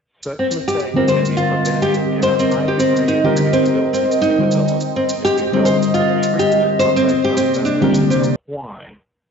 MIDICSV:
0, 0, Header, 1, 5, 480
1, 0, Start_track
1, 0, Tempo, 571429
1, 190, Time_signature, 4, 2, 24, 8
1, 7022, End_track
2, 0, Start_track
2, 0, Title_t, "Ambient pad"
2, 0, Program_c, 0, 92
2, 191, Note_on_c, 0, 60, 72
2, 192, Note_on_c, 0, 70, 67
2, 193, Note_on_c, 0, 75, 80
2, 3997, Note_off_c, 0, 70, 0
2, 3998, Note_off_c, 0, 75, 0
2, 4035, Note_on_c, 0, 75, 81
2, 5917, Note_off_c, 0, 60, 0
2, 5933, Note_off_c, 0, 75, 0
2, 5957, Note_on_c, 0, 48, 78
2, 5958, Note_on_c, 0, 58, 69
2, 5959, Note_on_c, 0, 74, 84
2, 7022, Note_off_c, 0, 48, 0
2, 7022, Note_off_c, 0, 58, 0
2, 7022, Note_off_c, 0, 74, 0
2, 7022, End_track
3, 0, Start_track
3, 0, Title_t, "Nylon-string guitar"
3, 0, Program_c, 1, 24
3, 328, Note_on_c, 1, 60, 63
3, 386, Note_off_c, 1, 60, 0
3, 568, Note_on_c, 1, 67, 87
3, 664, Note_off_c, 1, 67, 0
3, 810, Note_on_c, 1, 60, 64
3, 904, Note_off_c, 1, 60, 0
3, 909, Note_on_c, 1, 72, 81
3, 989, Note_off_c, 1, 72, 0
3, 1150, Note_on_c, 1, 65, 86
3, 1516, Note_off_c, 1, 65, 0
3, 1530, Note_on_c, 1, 67, 87
3, 1625, Note_off_c, 1, 67, 0
3, 1871, Note_on_c, 1, 72, 88
3, 1950, Note_off_c, 1, 72, 0
3, 2012, Note_on_c, 1, 60, 89
3, 2105, Note_off_c, 1, 60, 0
3, 2251, Note_on_c, 1, 67, 86
3, 2345, Note_off_c, 1, 67, 0
3, 2346, Note_on_c, 1, 60, 70
3, 2481, Note_off_c, 1, 60, 0
3, 2587, Note_on_c, 1, 63, 68
3, 2715, Note_off_c, 1, 63, 0
3, 2726, Note_on_c, 1, 67, 62
3, 2954, Note_off_c, 1, 67, 0
3, 2965, Note_on_c, 1, 60, 70
3, 3062, Note_off_c, 1, 60, 0
3, 3302, Note_on_c, 1, 60, 64
3, 3440, Note_off_c, 1, 60, 0
3, 3541, Note_on_c, 1, 63, 87
3, 3679, Note_off_c, 1, 63, 0
3, 4168, Note_on_c, 1, 60, 63
3, 4226, Note_off_c, 1, 60, 0
3, 4407, Note_on_c, 1, 67, 92
3, 4503, Note_off_c, 1, 67, 0
3, 4648, Note_on_c, 1, 60, 60
3, 4744, Note_off_c, 1, 60, 0
3, 4747, Note_on_c, 1, 72, 82
3, 4829, Note_off_c, 1, 72, 0
3, 4990, Note_on_c, 1, 65, 89
3, 5356, Note_off_c, 1, 65, 0
3, 5369, Note_on_c, 1, 67, 85
3, 5464, Note_off_c, 1, 67, 0
3, 5706, Note_on_c, 1, 72, 88
3, 5788, Note_off_c, 1, 72, 0
3, 5848, Note_on_c, 1, 60, 82
3, 5944, Note_off_c, 1, 60, 0
3, 6085, Note_on_c, 1, 67, 88
3, 6182, Note_off_c, 1, 67, 0
3, 6188, Note_on_c, 1, 60, 71
3, 6322, Note_off_c, 1, 60, 0
3, 6425, Note_on_c, 1, 62, 66
3, 6554, Note_off_c, 1, 62, 0
3, 6568, Note_on_c, 1, 67, 60
3, 6795, Note_off_c, 1, 67, 0
3, 6806, Note_on_c, 1, 60, 63
3, 6903, Note_off_c, 1, 60, 0
3, 7022, End_track
4, 0, Start_track
4, 0, Title_t, "Synth keys"
4, 0, Program_c, 2, 88
4, 786, Note_on_c, 2, 50, 67
4, 794, Note_on_c, 2, 55, 60
4, 802, Note_on_c, 2, 60, 58
4, 812, Note_on_c, 2, 65, 58
4, 820, Note_on_c, 2, 70, 75
4, 2685, Note_off_c, 2, 50, 0
4, 2688, Note_off_c, 2, 55, 0
4, 2692, Note_off_c, 2, 60, 0
4, 2698, Note_off_c, 2, 65, 0
4, 2702, Note_off_c, 2, 70, 0
4, 2719, Note_on_c, 2, 50, 83
4, 2726, Note_on_c, 2, 55, 78
4, 2728, Note_on_c, 2, 60, 78
4, 2733, Note_on_c, 2, 65, 78
4, 2736, Note_on_c, 2, 70, 100
4, 2802, Note_off_c, 2, 50, 0
4, 2805, Note_off_c, 2, 55, 0
4, 2806, Note_off_c, 2, 60, 0
4, 2808, Note_off_c, 2, 65, 0
4, 2810, Note_off_c, 2, 70, 0
4, 3680, Note_on_c, 2, 50, 64
4, 3683, Note_on_c, 2, 55, 58
4, 3689, Note_on_c, 2, 60, 59
4, 3694, Note_on_c, 2, 65, 62
4, 3698, Note_on_c, 2, 72, 70
4, 3762, Note_off_c, 2, 50, 0
4, 3763, Note_off_c, 2, 55, 0
4, 3766, Note_off_c, 2, 60, 0
4, 3769, Note_off_c, 2, 65, 0
4, 3771, Note_off_c, 2, 72, 0
4, 4637, Note_on_c, 2, 50, 70
4, 4645, Note_on_c, 2, 55, 62
4, 4655, Note_on_c, 2, 60, 64
4, 4664, Note_on_c, 2, 65, 59
4, 4672, Note_on_c, 2, 70, 76
4, 5931, Note_off_c, 2, 50, 0
4, 5935, Note_off_c, 2, 55, 0
4, 5940, Note_off_c, 2, 60, 0
4, 5945, Note_off_c, 2, 65, 0
4, 5949, Note_off_c, 2, 70, 0
4, 6562, Note_on_c, 2, 50, 86
4, 6564, Note_on_c, 2, 55, 77
4, 6569, Note_on_c, 2, 60, 83
4, 6574, Note_on_c, 2, 65, 80
4, 6579, Note_on_c, 2, 70, 91
4, 6643, Note_off_c, 2, 50, 0
4, 6644, Note_off_c, 2, 55, 0
4, 6646, Note_off_c, 2, 60, 0
4, 6649, Note_off_c, 2, 65, 0
4, 6651, Note_off_c, 2, 70, 0
4, 7022, End_track
5, 0, Start_track
5, 0, Title_t, "Drums"
5, 192, Note_on_c, 9, 82, 28
5, 276, Note_off_c, 9, 82, 0
5, 430, Note_on_c, 9, 82, 65
5, 514, Note_off_c, 9, 82, 0
5, 574, Note_on_c, 9, 82, 37
5, 658, Note_off_c, 9, 82, 0
5, 669, Note_on_c, 9, 82, 27
5, 753, Note_off_c, 9, 82, 0
5, 908, Note_on_c, 9, 82, 66
5, 992, Note_off_c, 9, 82, 0
5, 1052, Note_on_c, 9, 82, 38
5, 1136, Note_off_c, 9, 82, 0
5, 1151, Note_on_c, 9, 82, 29
5, 1235, Note_off_c, 9, 82, 0
5, 1388, Note_on_c, 9, 82, 72
5, 1472, Note_off_c, 9, 82, 0
5, 1529, Note_on_c, 9, 82, 39
5, 1613, Note_off_c, 9, 82, 0
5, 1630, Note_on_c, 9, 82, 27
5, 1714, Note_off_c, 9, 82, 0
5, 1869, Note_on_c, 9, 82, 64
5, 1953, Note_off_c, 9, 82, 0
5, 2010, Note_on_c, 9, 82, 38
5, 2094, Note_off_c, 9, 82, 0
5, 2113, Note_on_c, 9, 82, 31
5, 2197, Note_off_c, 9, 82, 0
5, 2349, Note_on_c, 9, 82, 71
5, 2433, Note_off_c, 9, 82, 0
5, 2490, Note_on_c, 9, 82, 41
5, 2574, Note_off_c, 9, 82, 0
5, 2589, Note_on_c, 9, 82, 29
5, 2673, Note_off_c, 9, 82, 0
5, 2828, Note_on_c, 9, 82, 71
5, 2912, Note_off_c, 9, 82, 0
5, 2967, Note_on_c, 9, 82, 39
5, 3051, Note_off_c, 9, 82, 0
5, 3071, Note_on_c, 9, 82, 31
5, 3155, Note_off_c, 9, 82, 0
5, 3313, Note_on_c, 9, 82, 72
5, 3397, Note_off_c, 9, 82, 0
5, 3456, Note_on_c, 9, 82, 37
5, 3540, Note_off_c, 9, 82, 0
5, 3554, Note_on_c, 9, 82, 28
5, 3638, Note_off_c, 9, 82, 0
5, 3791, Note_on_c, 9, 82, 68
5, 3875, Note_off_c, 9, 82, 0
5, 3932, Note_on_c, 9, 82, 40
5, 4016, Note_off_c, 9, 82, 0
5, 4035, Note_on_c, 9, 82, 32
5, 4119, Note_off_c, 9, 82, 0
5, 4277, Note_on_c, 9, 82, 76
5, 4361, Note_off_c, 9, 82, 0
5, 4418, Note_on_c, 9, 82, 41
5, 4502, Note_off_c, 9, 82, 0
5, 4516, Note_on_c, 9, 82, 30
5, 4600, Note_off_c, 9, 82, 0
5, 4753, Note_on_c, 9, 82, 73
5, 4837, Note_off_c, 9, 82, 0
5, 4892, Note_on_c, 9, 82, 37
5, 4976, Note_off_c, 9, 82, 0
5, 4993, Note_on_c, 9, 82, 31
5, 5077, Note_off_c, 9, 82, 0
5, 5233, Note_on_c, 9, 82, 73
5, 5317, Note_off_c, 9, 82, 0
5, 5372, Note_on_c, 9, 82, 40
5, 5456, Note_off_c, 9, 82, 0
5, 5473, Note_on_c, 9, 82, 30
5, 5557, Note_off_c, 9, 82, 0
5, 5713, Note_on_c, 9, 82, 71
5, 5797, Note_off_c, 9, 82, 0
5, 5855, Note_on_c, 9, 82, 41
5, 5939, Note_off_c, 9, 82, 0
5, 5954, Note_on_c, 9, 82, 30
5, 6038, Note_off_c, 9, 82, 0
5, 6193, Note_on_c, 9, 82, 75
5, 6277, Note_off_c, 9, 82, 0
5, 6333, Note_on_c, 9, 82, 44
5, 6417, Note_off_c, 9, 82, 0
5, 6434, Note_on_c, 9, 82, 29
5, 6518, Note_off_c, 9, 82, 0
5, 6673, Note_on_c, 9, 82, 74
5, 6757, Note_off_c, 9, 82, 0
5, 6815, Note_on_c, 9, 82, 39
5, 6899, Note_off_c, 9, 82, 0
5, 6918, Note_on_c, 9, 82, 32
5, 7002, Note_off_c, 9, 82, 0
5, 7022, End_track
0, 0, End_of_file